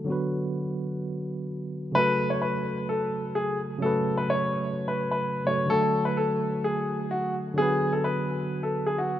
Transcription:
0.04 1.90 D3 medium
0.04 1.91 F#3 medium
0.04 1.92 B3 medium
0.10 1.93 F#4 medium
0.10 1.94 B4 medium
1.92 3.77 C#3 medium
1.92 3.78 F#3 medium
1.92 3.79 A3 medium
1.92 2.28 B4 loud
1.98 3.80 F#4 medium
1.98 3.81 A4 medium
2.30 2.41 C#5 medium
2.42 2.86 B4 medium
2.89 3.33 A4 medium
3.35 3.58 G#4 medium
3.78 5.41 C#3 medium
3.78 5.42 F#3 medium
3.78 5.43 A3 medium
3.82 5.44 F#4 medium
3.82 4.15 A4 medium
3.82 5.45 B4 medium
4.17 4.29 B4 medium
4.30 4.85 C#5 medium
4.88 5.10 B4 medium
5.11 5.44 B4 medium
5.44 5.69 C#3 soft
5.44 5.67 F#3 soft
5.44 5.69 A3 soft
5.44 5.70 F#4 medium
5.44 5.71 A4 medium
5.44 5.69 C#5 medium
5.66 7.52 D3 medium
5.66 7.53 F#3 medium
5.66 7.54 A3 medium
5.66 6.03 A4 loud
5.72 7.55 F#4 medium
6.05 6.16 B4 medium
6.17 6.61 A4 medium
6.64 7.08 G#4 medium
7.11 7.33 F#4 medium
7.54 9.20 D3 medium
7.54 9.20 F#3 medium
7.54 9.20 B3 medium
7.54 7.91 G#4 loud
7.60 9.20 F#4 medium
7.60 9.20 B4 medium
7.93 8.04 A4 medium
8.04 8.59 B4 medium
8.63 8.85 A4 medium
8.87 8.98 G#4 medium
8.98 9.20 F#4 medium

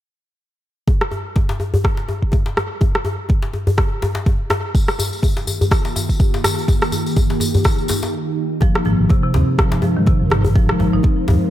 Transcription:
0.88 kick loud
0.88 djembe tone medium
1.01 cross-stick medium
1.11 djembe tone medium
1.36 kick loud
1.36 djembe tone medium
1.49 djembe slap medium
1.60 djembe tone medium
1.74 djembe bass loud
1.84 kick loud
1.84 cross-stick medium
1.84 djembe tone medium
1.97 djembe slap medium
2.08 djembe tone medium
2.22 kick medium
2.32 kick loud
2.32 djembe tone medium
2.46 djembe slap medium
2.57 cross-stick medium
2.57 djembe tone medium
2.81 kick loud
2.81 djembe tone medium
2.95 cross-stick medium
3.05 djembe tone medium
3.29 kick loud
3.29 djembe tone medium
3.43 djembe slap medium
3.53 djembe tone medium
3.67 djembe bass loud
3.78 kick loud
3.78 cross-stick medium
3.78 djembe tone medium
4.02 djembe slap medium
4.02 djembe tone medium
4.02 djembe bass medium
4.15 djembe slap medium
4.26 kick loud
4.26 djembe tone loud
4.50 cross-stick medium
4.50 djembe slap medium
4.50 djembe tone loud
4.75 8.58 D#3 medium
4.75 8.58 A#3 medium
4.75 6.67 F4 medium
4.75 8.58 G4 medium
4.75 kick loud
4.75 tambourine soft
4.75 djembe tone medium
4.88 cross-stick medium
4.88 tambourine soft
4.99 tambourine loud
4.99 djembe tone medium
5.13 tambourine soft
5.23 kick loud
5.23 tambourine medium
5.23 djembe tone medium
5.37 tambourine soft
5.37 djembe slap medium
5.47 tambourine medium
5.47 djembe tone medium
5.61 tambourine soft
5.61 djembe bass medium
5.71 kick loud
5.71 cross-stick medium
5.71 tambourine medium
5.71 djembe tone medium
5.85 tambourine soft
5.85 djembe slap medium
5.96 tambourine medium
5.96 djembe tone medium
6.09 kick medium
6.09 tambourine soft
6.19 kick loud
6.19 tambourine soft
6.19 djembe tone medium
6.34 tambourine soft
6.34 djembe slap medium
6.44 cross-stick loud
6.44 tambourine loud
6.44 djembe tone medium
6.59 tambourine soft
6.68 8.60 D#4 medium
6.68 kick loud
6.68 tambourine medium
6.68 djembe tone medium
6.81 cross-stick medium
6.81 tambourine soft
6.92 tambourine medium
6.92 djembe tone medium
7.06 tambourine soft
7.16 kick loud
7.16 tambourine medium
7.16 djembe tone medium
7.30 tambourine soft
7.30 djembe slap medium
7.40 tambourine loud
7.40 djembe tone medium
7.54 tambourine soft
7.54 djembe bass medium
7.64 kick loud
7.64 cross-stick medium
7.64 tambourine medium
7.64 djembe tone medium
7.78 tambourine soft
7.88 tambourine medium
7.88 djembe slap medium
7.88 djembe tone loud
7.88 djembe bass medium
8.02 tambourine soft
8.02 djembe slap medium
8.61 8.75 F3 medium
8.61 11.50 G#3 medium
8.61 11.50 D#4 medium
8.61 11.50 A#4 medium
8.61 11.50 C5 medium
8.61 kick loud
8.61 djembe tone medium
8.75 cross-stick medium
8.85 8.95 G#1 loud
8.85 8.93 F3 medium
8.85 djembe tone medium
9.00 9.06 G#1 medium
9.09 9.18 C3 medium
9.09 kick loud
9.09 djembe tone medium
9.24 9.34 C3 loud
9.34 9.43 D#2 medium
9.34 9.47 C4 medium
9.34 djembe slap medium
9.34 djembe tone medium
9.58 9.72 F3 medium
9.58 kick loud
9.58 cross-stick medium
9.58 djembe tone medium
9.72 djembe slap loud
9.82 9.90 F3 medium
9.82 djembe tone medium
9.97 10.10 G#2 medium
9.97 10.07 D#3 medium
10.06 10.14 C3 medium
10.06 kick loud
10.06 djembe tone medium
10.21 10.28 D#1 medium
10.30 10.73 G#1 medium
10.30 cross-stick medium
10.30 djembe tone medium
10.45 djembe bass loud
10.55 10.68 F3 medium
10.55 kick loud
10.55 djembe tone medium
10.69 10.78 F3 medium
10.69 cross-stick medium
10.79 10.88 G#1 loud
10.79 10.87 F3 medium
10.79 djembe tone medium
10.93 11.00 G#1 medium
10.93 10.99 D#4 loud
11.03 11.17 C4 medium
11.03 kick loud
11.03 djembe tone medium
11.28 11.37 D#2 medium
11.28 11.40 F3 medium
11.28 djembe slap medium
11.28 djembe tone medium
11.28 djembe bass medium

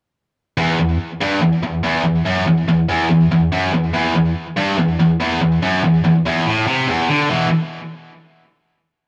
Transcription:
0.58 0.78 E2 loud
0.79 0.96 E2 medium
1.21 1.41 G2 loud
1.42 1.59 E2 medium
1.63 1.80 E2 medium
1.84 2.04 E2 medium
2.05 2.22 E2 medium
2.26 2.46 F#2 loud
2.47 2.64 E2 medium
2.68 2.85 E2 medium
2.89 3.09 E2 loud
3.10 3.27 E2 medium
3.31 3.48 E2 medium
3.52 3.73 F#2 loud
3.74 3.90 E2 medium
3.94 4.14 E2 loud
4.16 4.32 E2 medium
4.57 4.77 G2 loud
4.78 4.95 E2 medium
5.00 5.16 E2 medium
5.20 5.40 E2 loud
5.41 5.58 E2 medium
5.62 5.82 F#2 loud
5.84 6.00 E2 medium
6.04 6.21 E2 medium
6.26 6.46 E2 loud
6.46 6.66 A2 loud
6.67 6.87 C3 loud
6.88 7.08 E2 medium
7.09 7.29 D3 loud
7.30 7.47 E2 loud
7.30 7.47 B2 loud
7.30 7.47 E3 loud

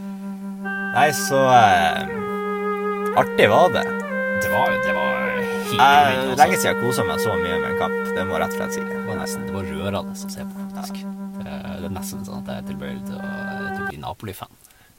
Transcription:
0.00 13.90 G3 soft
0.64 2.04 G4 medium
2.08 2.20 A#4 medium
2.18 3.16 G#4 medium
3.14 3.25 C5 medium
3.23 4.01 A#4 medium
4.02 4.12 D5 medium
4.11 5.30 C5 medium
5.29 5.63 A#4 medium
5.64 6.11 G#4 medium
6.47 10.25 A#4 medium
13.13 13.90 G4 medium

